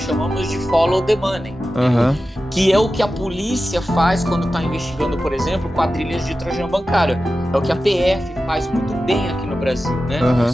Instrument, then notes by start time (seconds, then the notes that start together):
grand piano
Already playing: G1 G2 G3 C4 E4 B4 C5 G5 B5 C6
0.11 G1 G2
0.30 G4 G5
0.49 G3 B3 D4
0.69 B4 B5
0.86 C2 C3 C5 G5 C6
1.24 G3 C4 E4
1.60 G1 G2
1.99 G3 C4 E4
2.36 C2 C3
2.73 D2 D3
3.12 E2 E3
3.50 G2 G3
3.88 F1 F2 A4 F5 A5
4.26 F3 C4 F4 D5 D6
4.63 C2 C3 C5 A5 C6
5.00 F3 C4 F4 B4 B5
5.19 C5 C6
5.39 F1 F2 B4 B5
5.76 F3 C4 F4 A4 F5 A5
6.13 C2 C3
6.50 F3 C4 F4 G4 G5
6.87 F1 F2 G#4 F5 G#5
7.25 F3 C4 F4 G4 G5
7.61 C2 C3
7.98 F3 C4 F4 F5
8.36 C3 E4 E5
8.56 G4 G5
8.73 A2 C4
8.92 F4 F5
9.10 G2 B3 G4 E5 G5
9.48 F2 A3
9.85 E1 E2 B4 B5
10.21 G3 C4 E4 E5 E6